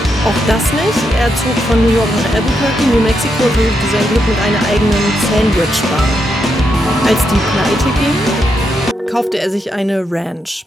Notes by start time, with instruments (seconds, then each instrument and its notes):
0.04 picked electric bass G1, distorted electric guitar G2 D3 G3, kick, crash
0.19 picked electric bass G1, distorted electric guitar G2 D3 G3
0.35 picked electric bass G1, distorted electric guitar G2 D3 G3, snare, open hi-hat
0.49 picked electric bass E2, distorted electric guitar G2 D3 G3, kick
0.64 picked electric bass D2, distorted electric guitar D3 A3 D4, kick, open hi-hat
0.80 picked electric bass D2, distorted electric guitar D3 A3 D4
0.94 picked electric bass D#2, distorted electric guitar D3 A3 D4, snare, open hi-hat
1.10 picked electric bass E1, distorted electric guitar C3 G3 C4, kick
1.26 picked electric bass E1, distorted electric guitar C3 G3 C4, open hi-hat
1.40 picked electric bass E1, distorted electric guitar C3 G3 C4
1.56 picked electric bass E1, distorted electric guitar C3 G3 C4, snare, open hi-hat
1.71 picked electric bass E1, distorted electric guitar E2 B2 E3, kick
1.87 picked electric bass E1, distorted electric guitar E2 B2 E3, open hi-hat
2.01 picked electric bass D2, distorted electric guitar E2 B2 E3
2.16 picked electric bass E1, distorted electric guitar E2 B2 E3, snare, open hi-hat
2.33 picked electric bass E1, distorted electric guitar E2 B2 E3, kick
2.48 picked electric bass G1, distorted electric guitar G2 D3 G3, kick, crash
2.61 picked electric bass G1, distorted electric guitar G2 D3 G3
2.78 picked electric bass G1, distorted electric guitar G2 D3 G3, snare, open hi-hat
2.93 picked electric bass G1, distorted electric guitar G2 D3 G3, kick
3.09 picked electric bass D2, distorted electric guitar D3 A3 D4, kick, open hi-hat
3.23 picked electric bass D2, distorted electric guitar D3 A3 D4
3.38 picked electric bass D2, distorted electric guitar D3 A3 D4, snare, open hi-hat
3.54 picked electric bass E1, distorted electric guitar C3 G3 C4, kick, crash
3.69 picked electric bass E1, distorted electric guitar C3 G3 C4
3.84 picked electric bass E1, distorted electric guitar C3 G3 C4
4.00 picked electric bass E1, distorted electric guitar C3 G3 C4, snare, open hi-hat
4.15 picked electric bass E1, distorted electric guitar E2 B2 E3, kick, crash
4.31 picked electric bass E1, distorted electric guitar E2 B2 E3
4.46 picked electric bass D2, distorted electric guitar E2 B2 E3
4.61 picked electric bass E1, distorted electric guitar E2 B2 E3, snare, open hi-hat
4.77 picked electric bass E1, distorted electric guitar E2 B2 E3, kick
4.92 picked electric bass G1, distorted electric guitar G2 D3 G3, kick, crash
5.07 picked electric bass G1, distorted electric guitar G2 D3 G3
5.21 picked electric bass G1, distorted electric guitar G2 D3 G3, snare, open hi-hat
5.38 picked electric bass E2, distorted electric guitar G2 D3 G3, kick
5.52 picked electric bass D2, distorted electric guitar D3 A3 D4, kick, open hi-hat
5.67 picked electric bass D2, distorted electric guitar D3 A3 D4
5.82 picked electric bass F#2, distorted electric guitar D3 A3 D4, snare, open hi-hat
5.97 picked electric bass E1, distorted electric guitar C3 G3 C4, kick, crash
6.13 picked electric bass E1, distorted electric guitar C3 G3 C4
6.28 picked electric bass E1, distorted electric guitar C3 G3 C4
6.44 picked electric bass E1, distorted electric guitar C3 G3 C4, snare, open hi-hat
6.58 picked electric bass E1, distorted electric guitar E2 B2 E3, kick
6.74 picked electric bass E1, distorted electric guitar E2 B2 E3, open hi-hat
6.88 picked electric bass D2, distorted electric guitar E2 B2 E3
7.04 picked electric bass E1, distorted electric guitar E2 B2 E3, snare, open hi-hat
7.20 picked electric bass E1, distorted electric guitar E2 B2 E3, kick
7.35 picked electric bass G1, distorted electric guitar G2 D3 G3, kick, crash
7.50 picked electric bass G1, distorted electric guitar G2 D3 G3
7.65 picked electric bass G1, distorted electric guitar G2 D3 G3, snare, open hi-hat
7.81 picked electric bass G1, distorted electric guitar G2 D3 G3, kick
7.95 picked electric bass D2, distorted electric guitar D3 A3 D4, kick, open hi-hat
8.11 picked electric bass D2, distorted electric guitar D3 A3 D4
8.26 picked electric bass D2, distorted electric guitar D3 A3 D4, snare, open hi-hat
8.41 picked electric bass E1, distorted electric guitar C3 G3 C4, kick
8.57 picked electric bass E1, distorted electric guitar C3 G3 C4, open hi-hat
8.72 picked electric bass E1, distorted electric guitar C3 G3 C4
8.88 distorted electric guitar C3 C4, snare, open hi-hat